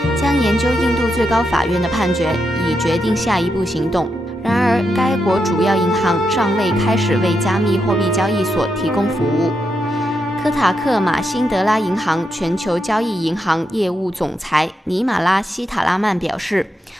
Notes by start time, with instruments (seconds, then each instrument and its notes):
Already playing: viola A#4
0.04 grand piano D#2
0.41 grand piano A#3
0.78 grand piano F4
1.15 grand piano G4
1.53 grand piano F4
1.72 viola C5
1.92 grand piano C4
2.30 grand piano A#2, viola A#4
2.69 grand piano A#3
3.06 grand piano F4
3.42 grand piano G4
3.79 grand piano F4
4.14 grand piano C4
4.48 grand piano G2, viola F4
4.85 grand piano A#3
5.20 grand piano G4
5.30 viola A4
5.58 viola A4, grand piano A4
5.96 grand piano G4
6.34 grand piano C4
6.43 viola A#4
6.71 grand piano G#2, viola F4
7.12 grand piano A#3
7.52 grand piano F#4
7.90 viola D#4, grand piano G#4
8.37 grand piano F#4
8.79 grand piano C4
8.87 viola C4
9.18 grand piano A#2 A#3 D4 F4 A4, viola D4